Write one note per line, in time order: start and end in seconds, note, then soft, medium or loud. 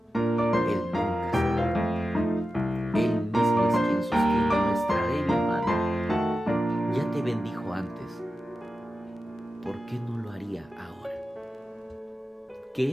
0.15 0.49 A#2 medium
0.15 0.38 D4 soft
0.15 0.38 A#4 medium
0.15 0.39 A#5 medium
0.38 0.54 D5 medium
0.38 0.55 D6 medium
0.53 0.75 F3 soft
0.53 0.76 A#3 soft
0.53 0.76 D4 soft
0.53 0.91 C5 medium
0.53 0.94 C6 medium
0.93 1.28 F2 medium
0.93 1.32 A#4 medium
0.93 1.32 F5 medium
0.93 1.34 A#5 medium
1.33 1.65 E1 medium
1.33 1.65 E2 medium
1.33 1.57 G4 medium
1.33 1.58 G5 medium
1.58 3.13 F4 soft
1.58 3.12 C5 soft
1.58 3.16 F5 medium
1.75 2.08 F2 medium
1.75 1.97 A3 soft
2.15 2.36 F3 medium
2.15 2.36 A3 medium
2.15 2.36 D#4 soft
2.54 2.88 C2 medium
2.94 3.15 F3 medium
2.94 3.16 A3 medium
2.94 3.16 D#4 medium
3.34 3.67 A#2 medium
3.34 3.57 D4 medium
3.34 3.56 A#4 medium
3.34 3.57 A#5 loud
3.57 3.72 D5 medium
3.57 3.72 D6 medium
3.74 3.95 F3 soft
3.74 3.95 A#3 soft
3.74 3.96 D4 medium
3.74 4.11 C5 medium
3.74 4.12 C6 medium
4.12 4.45 D#2 medium
4.12 4.35 G3 soft
4.12 4.49 A#4 medium
4.12 4.49 G5 medium
4.12 4.51 A#5 medium
4.50 4.72 G3 medium
4.50 4.73 A#3 medium
4.50 4.73 D4 soft
4.50 4.88 D5 medium
4.50 4.88 A#5 medium
4.50 4.90 D6 medium
4.89 5.23 F2 medium
4.89 5.27 C5 medium
4.89 5.29 C6 loud
5.29 5.51 F3 soft
5.29 5.51 A#3 medium
5.29 5.51 D4 soft
5.29 5.61 A#4 medium
5.29 5.61 F5 medium
5.29 5.63 A#5 medium
5.63 5.69 B5 medium
5.67 6.01 F2 medium
5.67 5.91 A3 soft
5.67 6.06 C5 medium
5.67 6.06 A5 medium
5.67 6.08 C6 medium
6.09 6.31 D#3 soft
6.09 6.30 A3 soft
6.09 6.31 F#4 medium
6.09 6.46 A4 medium
6.09 6.46 F#5 medium
6.09 6.49 A5 medium
6.46 11.10 A#2 medium
6.46 11.10 F3 soft
6.46 11.10 D4 soft
6.46 11.10 F4 soft
6.46 11.11 A#4 soft
6.46 11.11 D5 medium
6.46 11.11 A#5 medium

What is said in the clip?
Él nunca se irá. Él mismo es quien sostiene nuestra débil mano. Ya te bendijo antes. ¿Por qué no lo haría ahora? Que